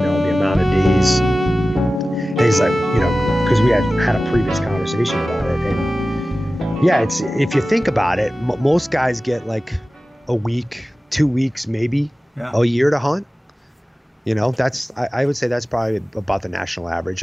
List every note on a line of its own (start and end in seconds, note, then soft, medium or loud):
0.00 0.84 D3 medium
0.00 0.85 F#3 medium
0.00 0.85 A3 medium
0.00 3.29 C4 medium
0.00 0.86 C#4 medium
0.00 0.58 D4 loud
0.00 0.42 C#5 medium
0.55 0.78 F#1 loud
0.55 2.11 F#4 loud
0.84 1.32 B1 loud
0.84 1.63 D3 medium
0.84 1.64 F#3 medium
0.84 1.64 A3 medium
0.84 1.64 C#4 loud
1.46 1.69 A1 medium
1.75 1.88 B1 medium
1.75 2.28 D3 medium
1.75 2.28 F#3 medium
1.75 2.29 A3 medium
1.75 2.29 C#4 loud
2.36 2.89 D3 medium
2.36 2.89 F#3 medium
2.36 2.89 A3 medium
2.36 2.51 A3 medium
2.36 2.90 C#4 medium
2.36 2.51 F#4 medium
2.36 3.01 A4 loud
2.53 2.67 D4 medium
2.53 2.67 B4 medium
2.67 2.82 C#4 medium
2.67 2.81 A4 medium
2.82 3.26 A3 medium
2.82 3.25 F#4 medium
2.97 3.21 E1 medium
2.97 3.23 D3 medium
2.97 3.23 F#3 medium
2.97 3.24 A3 medium
2.97 3.24 C#4 medium
2.97 3.92 B4 loud
3.27 4.15 A1 loud
3.27 3.66 E3 loud
3.27 3.67 G3 medium
3.27 3.67 B3 medium
3.27 3.67 C#4 loud
3.73 4.12 E3 medium
3.73 4.12 G3 medium
3.73 4.13 B3 medium
3.73 4.13 C#4 medium
3.91 4.08 A4 loud
4.07 4.50 F#4 medium
4.18 5.23 E3 medium
4.18 5.24 G3 medium
4.18 5.24 B3 medium
4.18 5.24 C#4 medium
4.34 4.81 G1 medium
4.48 4.58 B3 medium
4.48 4.58 C#4 medium
4.48 4.58 E4 medium
4.48 4.68 E4 medium
4.67 5.11 G4 medium
5.09 5.52 B3 medium
5.09 5.52 C#4 medium
5.09 5.52 E4 medium
5.09 5.25 G4 medium
5.27 5.44 A4 medium
5.40 5.63 E1 loud
5.40 6.62 G4 loud
5.69 6.17 A1 loud
5.69 6.48 E3 medium
5.69 6.49 G3 medium
5.69 6.49 B3 medium
5.69 5.77 C4 medium
5.78 6.53 C#4 loud
6.31 6.54 G1 medium
6.60 6.73 A1 medium
6.60 7.13 E3 loud
6.60 7.13 G3 medium
6.60 6.76 G3 medium
6.60 7.13 B3 medium
6.60 7.14 C#4 medium
6.60 6.75 E4 medium
6.76 6.91 A3 medium
6.76 6.90 F#4 medium
6.91 7.01 B3 medium
6.91 7.06 B3 medium
6.91 7.01 C#4 medium
6.91 7.01 E4 medium
6.91 7.05 G4 medium
7.06 7.78 B4 medium
7.20 7.73 E3 medium
7.20 7.74 G3 medium
7.20 7.74 B3 medium
7.20 7.74 C#4 loud
7.52 7.95 B3 medium
7.52 7.95 D4 medium
7.52 7.95 F#4 medium
7.52 8.09 A4 loud
7.81 8.53 B1 loud
7.81 8.47 D3 medium
7.81 8.47 F#3 medium
7.81 8.48 A3 medium
7.81 8.48 C#4 medium
8.15 8.62 F#4 loud
8.57 8.97 D3 medium
8.57 8.97 F#3 medium
8.57 8.97 A3 medium
8.57 8.97 C#4 medium
8.61 9.08 E4 loud
8.73 9.03 C#2 loud
9.02 9.15 B1 medium
9.02 10.07 D3 medium
9.02 10.08 F#3 medium
9.02 10.08 A3 medium
9.02 10.08 C#4 medium
9.06 9.88 F#4 loud
9.33 9.43 B3 medium
9.33 9.43 D4 medium
9.33 9.43 F#4 medium
9.89 9.99 C#4 medium
9.94 10.37 B3 medium
9.94 10.37 D4 medium
9.94 10.29 D4 medium
9.94 10.37 F#4 medium
10.24 10.48 F#1 loud
10.24 10.90 C#4 medium
10.53 11.02 B1 loud
10.53 11.33 D3 loud
10.53 11.33 F#3 medium
10.53 11.33 A3 medium
10.53 10.61 C4 medium
10.61 11.37 C#5 loud
10.88 11.77 D4 medium
11.15 11.39 A1 medium
11.44 11.57 B1 medium
11.44 11.97 D3 medium
11.44 11.98 F#3 medium
11.44 11.98 A3 medium
11.44 11.98 C#5 medium
11.75 11.85 B3 medium
11.75 11.85 D4 medium
11.75 11.85 F#4 medium
12.05 12.58 D3 medium
12.05 12.58 F#3 medium
12.05 12.58 A3 medium
12.05 12.21 A3 medium
12.05 12.59 C#4 loud
12.05 12.20 F#4 medium
12.21 12.36 D4 medium
12.21 12.36 B4 medium
12.36 12.48 C#2 medium
12.36 12.80 B3 medium
12.36 12.51 C#4 medium
12.36 12.79 D4 medium
12.36 12.80 F#4 loud
12.36 12.51 A4 medium
12.51 12.95 A3 medium
12.51 12.95 F#4 medium
12.65 12.79 D2 loud
12.65 12.92 D3 medium
12.65 12.92 F#3 medium
12.65 12.93 A3 medium
12.65 12.93 C#4 medium
12.82 12.94 B1 medium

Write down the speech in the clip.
know the amount of days, and he's like, you know, because we had had a previous conversation about it, and yeah, it's if you think about it, m- most guys get like a week, two weeks, maybe yeah a year to hunt. You know, that's I, I would say that's probably about the national average.